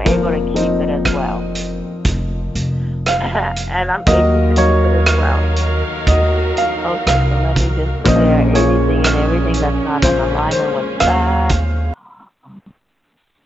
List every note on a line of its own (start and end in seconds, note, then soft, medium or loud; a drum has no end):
0.05 1.79 F1 medium
0.05 4.02 F1 medium
0.05 4.02 F2 medium
0.05 0.36 F3 medium
0.05 0.37 A#3 medium
0.05 0.37 C4 medium
0.05 0.08 A#4 medium
0.05 kick medium
0.05 closed hi-hat medium
0.10 3.04 F4 soft
0.10 3.04 A#4 medium
0.54 1.78 F3 medium
0.54 1.79 A#3 medium
0.54 1.79 C4 medium
0.54 1.79 D#4 medium
0.54 closed hi-hat soft
1.05 kick medium
1.05 cross-stick medium
1.05 closed hi-hat medium
1.55 closed hi-hat soft
2.05 2.49 F1 medium
2.05 kick medium
2.05 closed hi-hat medium
2.55 3.87 F1 medium
2.55 closed hi-hat soft
3.06 4.06 F5 medium
3.06 cross-stick medium
3.06 closed hi-hat medium
3.56 closed hi-hat soft
4.06 5.81 D#2 loud
4.06 8.01 D#2 medium
4.06 8.01 D#3 medium
4.06 4.37 F#3 medium
4.06 4.38 D#4 medium
4.06 8.01 D#4 medium
4.06 8.01 F#4 medium
4.06 8.01 A#4 medium
4.06 4.38 A#4 medium
4.06 4.58 D#5 loud
4.06 8.01 F5 medium
4.06 4.38 F5 medium
4.06 kick medium
4.06 closed hi-hat medium
4.10 4.58 F#4 medium
4.56 5.81 F#3 medium
4.56 5.81 D#4 medium
4.56 6.09 F#4 medium
4.56 5.82 A#4 medium
4.56 6.03 C#5 medium
4.56 5.81 F5 medium
4.56 closed hi-hat medium
5.06 cross-stick medium
5.06 closed hi-hat medium
5.56 closed hi-hat soft
6.07 6.50 D#2 medium
6.07 8.03 F#4 medium
6.07 6.58 D#5 medium
6.07 kick medium
6.07 closed hi-hat medium
6.57 7.03 F5 medium
6.57 closed hi-hat soft
7.07 7.92 C2 medium
7.07 8.09 F5 medium
7.07 cross-stick medium
7.07 closed hi-hat medium
7.56 kick medium
7.56 closed hi-hat soft
8.04 11.94 A#1 medium
8.04 9.78 A#1 loud
8.04 11.94 A#2 medium
8.04 11.94 C#3 medium
8.04 8.35 A#3 medium
8.04 10.01 A#3 medium
8.04 8.35 C#4 medium
8.04 11.94 C#4 medium
8.04 8.35 F4 medium
8.04 8.08 C5 medium
8.04 8.57 D#5 medium
8.04 kick medium
8.04 closed hi-hat medium
8.10 10.01 C5 medium
8.53 9.76 A#3 medium
8.53 9.77 C#4 medium
8.53 8.56 F4 medium
8.53 9.77 G#4 medium
8.53 9.99 C#5 medium
8.53 closed hi-hat medium
8.58 10.02 F4 medium
9.04 cross-stick medium
9.04 closed hi-hat medium
9.54 closed hi-hat soft
10.02 10.46 A#1 medium
10.02 11.94 G#3 medium
10.02 11.94 F4 medium
10.02 10.48 C5 medium
10.02 kick medium
10.02 closed hi-hat medium
10.51 11.03 C5 medium
10.51 closed hi-hat soft
11.00 11.88 D#2 medium
11.00 11.94 F5 medium
11.00 cross-stick medium
11.00 closed hi-hat medium
11.49 kick medium
11.49 closed hi-hat medium